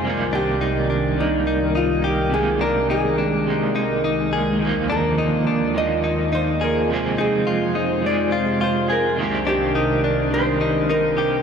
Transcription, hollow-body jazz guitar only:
X:1
M:4/4
L:1/8
Q:1/4=105
K:Cm
V:1 name="Hollow-body jazz guitar"
z G3 E2 F G | A B A4 z2 | z B3 e2 c B | z A3 d2 c B |
z G3 c2 B2 |]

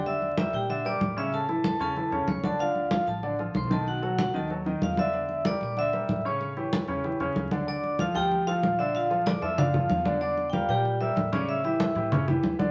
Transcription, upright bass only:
X:1
M:4/4
L:1/8
Q:1/4=189
K:Aphr
V:1 name="Upright bass" clef=bass
E,,3 B,,3 A,,2- | A,,3 E,,2 E,, D,,2- | D,,3 A,,,3 =B,,,2- | =B,,,3 ^D,,3 E,,2- |
E,,3 B,,3 A,,2- | A,,3 E,,2 E,, D,,2- | [K:Dm] D,,3 D,,3 B,,,2- | B,,,3 F,,2 F,, E,,2- |
E,,3 B,,3 A,,2- | A,,3 A,,3 D,,2 |]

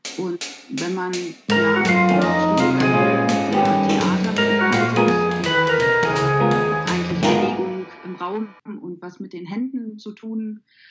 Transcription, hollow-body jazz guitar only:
X:1
M:4/4
L:1/8
Q:"Swing" 1/4=167
K:G#dor
V:1 name="Hollow-body jazz guitar"
z8 | z3 [D,=A,C] z4 | [G,CE]3 [D,B,C=G]3 z2 | z3 [G,B,EA] z4 |
z3 [G,B,EA] z4 | [G,B,EA] z6 z |]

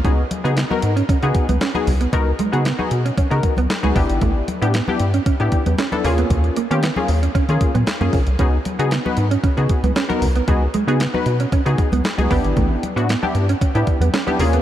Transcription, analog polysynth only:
X:1
M:4/4
L:1/16
Q:1/4=115
K:C#dor
V:1 name="Analog polysynth"
[B,DFG] z2 [B,DFG] z [B,DFA]2 z2 [B,DFG]2 z2 [B,DFG] z2 | [B,DFA] z2 [B,DFG] z [B,DFG]2 z2 [B,DFA]2 z2 [B,DFG] [B,=DE=G]2- | [B,=DE=G]2 z [B,DEG] z [B,DEG]2 z2 [B,DEG]2 z2 [B,DE=A] [^A,C^E^G]2- | [A,C^EG]2 z [A,CE=G] z [A,CE^G]2 z2 [A,CEG]2 z2 [A,CEG] z2 |
[B,DFG] z2 [B,DFG] z [B,DFB]2 z2 [B,DFG]2 z2 [B,DFA] z2 | [B,DFG] z2 [B,DFG] z [B,DFB]2 z2 [B,DFG]2 z2 [B,DFG] [B,=DE=G]2- | [B,=DE=G]2 z [B,DEF] z [B,DEG]2 z2 [B,DEG]2 z2 [B,DEG] [A,C^E^G]2 |]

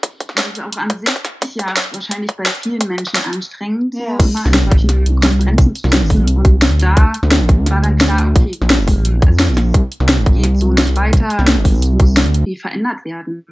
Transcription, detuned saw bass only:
X:1
M:4/4
L:1/16
Q:1/4=173
K:Dphr
V:1 name="Detuned saw bass" clef=bass
z16 | z16 | z16 | C,, z2 C,,2 G,,,2 C,,3 C,,3 C,,3 |
C,, z2 C,,2 G,,,2 C,,3 C,,3 D,,3 | D,, z2 D,,2 A,,,2 D,,3 D,,3 D,,3 | B,,, z2 B,,,2 F,,,2 B,,,3 F,,3 B,,,3 | C,, z2 C,,2 G,,,2 C,,3 C,,3 C,,3 |
C,, z2 C,,2 G,,,2 C,,3 C,,3 D,,3 |]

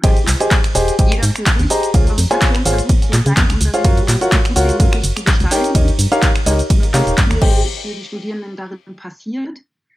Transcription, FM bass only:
X:1
M:4/4
L:1/16
Q:"Swing 16ths" 1/4=126
K:Ab
V:1 name="FM bass" clef=bass
A,,, z C,, z3 E,,, z A,,, z A,, z2 E,, z2 | D,, z F,, z3 A,,, z3 B,, D, F,, D,, D,, z | _G,, z B,, z3 D,, z G,, z _G,,, z2 D,, z2 | E,, z G,, z3 D,, z3 C, E,,, G,, E,, A,,,2 |
z16 |]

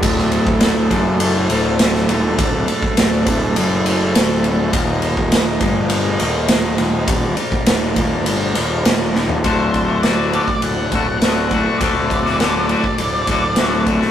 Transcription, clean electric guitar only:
X:1
M:4/4
L:1/16
Q:1/4=102
K:none
V:1 name="Clean electric guitar" clef=bass
D,,6 ^F,,4 D,,4 _E,,2 | D,,2 z2 D,,2 D,,2 ^F,,4 D,,4 | _E,,6 G,,4 E,,4 E,,2 | _E,,2 z2 E,,2 E,,2 G,,2 E,,2 E,,2 E,,2 |
[D,,A,,D,A,^F]3 [D,A,F] [D,,A,,D,A,F]2 [A,,D,A,F]3 z [A,,D,A,F]2 [D,,A,,D,A,F]2 [A,,D,A,F] [D,A,F] | [D,,A,,D,A,^F]3 [D,A,F] [D,,A,,D,A,F]2 [A,,D,A,F]3 z [A,,D,A,F]2 [D,,A,,D,A,F]2 [A,,D,A,F] [D,A,F] |]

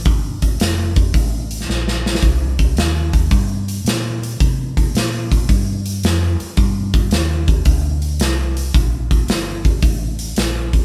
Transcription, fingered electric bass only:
X:1
M:4/4
L:1/8
Q:"Swing" 1/4=110
K:Gm
V:1 name="Fingered electric bass" clef=bass
G,,,2 F,,,2 A,,,2 B,,,2 | C,,2 E,,2 G,,2 B,,2 | C,2 B,,2 G,,2 F,, z | G,,2 E,,2 D,,2 C,,2 |
B,,,2 G,,,2 A,,,2 B,,,2 |]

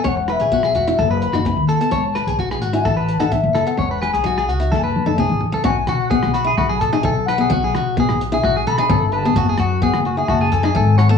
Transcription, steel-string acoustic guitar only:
X:1
M:4/4
L:1/16
Q:1/4=129
K:Bmix
V:1 name="Steel-string acoustic guitar"
C2 z2 B,2 z E2 z2 D C2 z B, | C2 z4 z E2 z2 D C2 z B, | C2 z2 F,2 z E2 z2 D C2 z B, | C2 z2 B,2 z E2 z2 D C2 z B, |
C2 z2 B,2 z E2 z2 D C2 z B, | C2 z2 B,2 z E2 z2 D C2 z B, |]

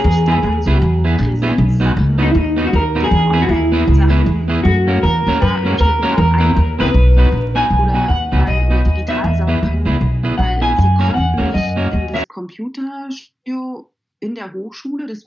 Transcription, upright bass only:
X:1
M:4/4
L:1/8
Q:"Swing" 1/4=156
K:B
V:1 name="Upright bass" clef=bass
E,,2 D,, C,, E,,2 A,,,2 | B,,,2 C,,2 D,,2 D,,2 | E,,2 D,,2 C,,2 E,,2 | F,,2 E,, D,, F,,2 D,,2 |
E,,2 D,, C,, B,,,2 A,,,2 | B,,,2 D,, C,, B,,,2 D,,2 | E,,2 D,, C,, B,,,2 A,,,2 | F,,2 E,, D,, F,,2 D,,2 |]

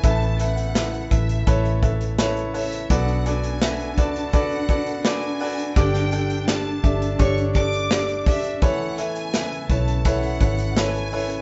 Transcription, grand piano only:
X:1
M:4/4
L:1/8
Q:1/4=84
K:A
V:1 name="Grand piano"
[EABe] [EABe] [EABe] [EABe] [EABc] [EABe] [EABc] [EABc] | [FABd] [FABd] [FABe] [FABd] [FABd] [FABd] [FABd] [FABd] | [D=GAd] [DGAd] [DGAd] [DGAe] [DGAc] [DGAd] [DGAd] [DGAd] | [EABc] [EABe] [EABe] [EABc] [EABc] [EABc] [EABc] [EABc] |]
V:2 name="Grand piano" clef=bass
[A,,E,]3 z4 z | [B,,F,]3 z4 z | [=G,,D,]3 z4 z | [A,,E,]3 z4 z |]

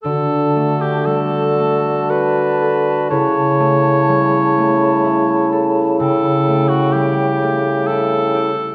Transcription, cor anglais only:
X:1
M:3/4
L:1/16
Q:1/4=63
K:D
V:1 name="Cor anglais"
A3 G A4 B4 | c8- c2 z2 | A3 F G4 A4 |]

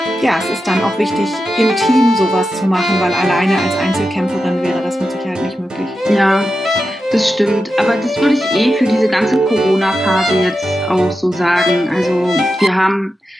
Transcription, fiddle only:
X:1
M:4/4
L:1/8
Q:"Swing" 1/4=170
K:C
V:1 name="Fiddle"
E E F F E D2 E | F G A4 z F- | F F G G F E D C- | C6- C z |
z c2 d2 e d c- | c2 z c2 d2 e | d c3 z d2 e- | e f e d3 z2 |
z e d B c e g c' |]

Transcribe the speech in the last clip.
ja, es ist dann auch wichtig, im Team sowas zu machen, weil alleine als Einzelkämpferin wäre das mit Sicherheit nicht möglich. Ja, das stimmt. Aber das würde ich eh für diese ganze Corona-Phase jetzt auch so sagen. Also wir haben